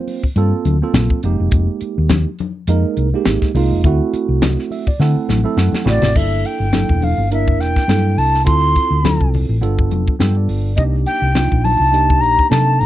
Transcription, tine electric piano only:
Already playing: A#3 C4 F4 C5
0.36 A#3 C4 F4 A4
0.82 A#3 C4 F4 A4
1.24 G#3 A#3 D#4 G4
2.69 G#3 A#3 D#4 A#4
3.13 G#3 A#3 D#4 G4
3.55 G#3 A#3 D#4 F4
3.84 A3 C4 E4 F#4
4.72 E5
4.88 D5
5.00 A3 C4 E4 A4 F#5
5.44 A3 C4 E4 A4 E5
5.57 F#5
5.84 A3 C4 E4 F#4
6.15 A#3 D4 E4 A4
6.73 A#3 D4 E4 A4
7.31 A#3 D4 E4 A#4
7.88 A#3 D4 E4 A4
8.44 C4 E4 F4 A4
9.02 C4 E4 F4 A4
9.61 B3 D4 F4 A4
10.19 B3 D4 F4 A4 G5
10.37 D5
10.76 A#3 D4 D#4 G4
11.35 A#3 D4 D#4 F4
11.92 A#3 D4 D#4 G4
12.49 A#3 D4 D#4 A4

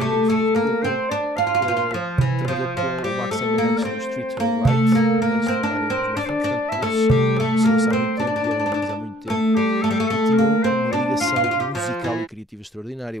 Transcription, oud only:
0.01 A3
0.30 A3
0.56 A#3
0.84 C4
1.11 D4
1.38 F4
1.47 F4
1.55 F4
1.62 F4
1.68 F4
1.77 F4
1.94 F3
2.21 E3
2.48 F3
2.77 F3
3.04 G3
3.31 A3
3.58 A#3
3.85 C4
4.40 A#3
4.67 A3
4.95 A#3
5.22 A#3
5.48 C4
5.63 D4
5.90 C4
6.17 D4
6.44 D4
6.72 E4
6.82 A3
7.11 G3
7.40 A3
7.65 A#3
7.93 C4
8.20 D4
8.27 D4
8.36 D4
8.44 D4
8.51 D4
8.60 D4
8.66 D4
8.74 D4
8.82 D4
8.89 D4
9.30 A3
9.57 G3
9.84 A3
9.91 G3
10.00 A3
10.10 A3
10.39 A#3
10.64 C4
10.93 D4
11.21 F4
11.27 F4
11.36 F4
11.44 F4
11.51 F4
11.60 F4
11.75 F3
12.04 E3

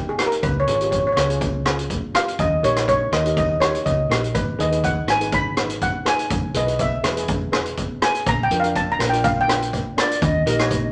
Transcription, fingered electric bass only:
0.43 C#2
0.67 G#1
1.16 C#2
2.39 D#2
2.63 A#1
3.12 D#2
3.86 C#2
4.09 A#1
4.35 G#1
4.59 D#2
5.07 G#1
6.30 E1
6.54 B1
7.04 E1
8.26 A#1
8.51 F2
8.99 A#1
10.22 D#2
10.46 A#1

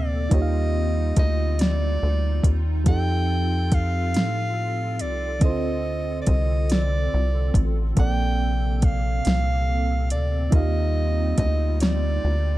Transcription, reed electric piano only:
Already playing: A#2 A#3 D4 A4 C5
0.30 A#3 D#4 F4
0.34 G4 C#5
0.42 F5
2.84 F3 C4 G4
2.89 D#4 A4
5.40 D3 C4 E4
5.44 A4 C5
5.49 F4
7.95 A#2 A#3 C4
7.99 A4 D5
10.51 A#3 D#4 F4
10.55 G4 F5

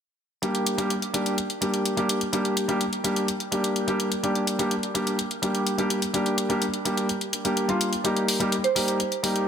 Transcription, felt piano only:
0.42 G3 A#3 D4 G4
0.78 G3 A#3 D4 G4
1.13 G3 A#3 D4 G4
1.61 G3 A#3 D4 G4
1.97 G3 A#3 D4 G4
2.32 G3 A#3 D4 G4
2.68 G3 A#3 D4 G4
3.04 G3 A#3 D4 G4
3.51 G3 A#3 D4 G4
3.87 G3 A#3 D4 G4
4.23 G3 A#3 D4 G4
4.59 G3 A#3 D4 G4
4.94 G3 A#3 D4 G4
5.42 G3 A#3 D4 G4
5.78 G3 A#3 D4 G4
6.13 G3 A#3 D4 G4
6.49 G3 A#3 D4 G4
6.85 G3 A#3 D4 G4
7.45 G3 A#3 D4 G4
7.68 G3 A#3 D4 F4
8.04 G3 A#3 D#4 G4
8.40 G3 A#3 D#4 G4
8.75 G3 A#3 D#4 G4
9.23 G3 A#3 D#4 G4

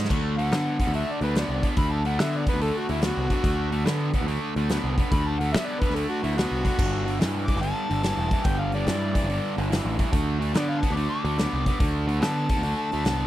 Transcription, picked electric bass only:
0.11 D2
0.52 D3
0.87 D2
1.21 D2
1.49 C2
1.77 D2
2.19 D3
2.54 D2
2.90 D2
3.17 C2
3.44 D2
3.86 D3
4.21 D2
4.56 D2
4.84 C2
5.12 D2
5.54 D3
5.89 D2
6.24 D2
6.52 C2
6.79 G1
7.21 G2
7.56 G1
7.91 G1
8.17 E1
8.45 G1
8.87 G2
9.23 G1
9.58 G1
9.85 A1
10.13 D2
10.56 D3
10.90 D2
11.25 D2
11.53 C2
11.80 D2
12.23 D3
12.57 D2
12.93 D2
13.06 C2

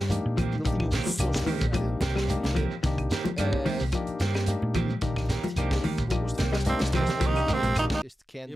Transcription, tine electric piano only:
0.10 A#3 D4 D#4 G4
0.66 A#3 D4 D#4 G4
1.20 A#3 D4 D#4 G4
1.75 A#3 D4 D#4 G4
2.29 A#3 D4 D#4 G4
2.85 A#3 D4 D#4 G4
3.39 A#3 D4 D#4 G4
3.94 A#3 D4 D#4 G4
4.48 A#3 D4 D#4 G4
5.02 A#3 D4 D#4 G4
5.58 A#3 D4 D#4 G4
6.11 A#3 D4 D#4 G4
6.38 G5
6.66 A#3 D4 D#4 G4 D#5
7.36 A#3 D4 D#4 G4
7.77 A#3 D4 D#4 G4

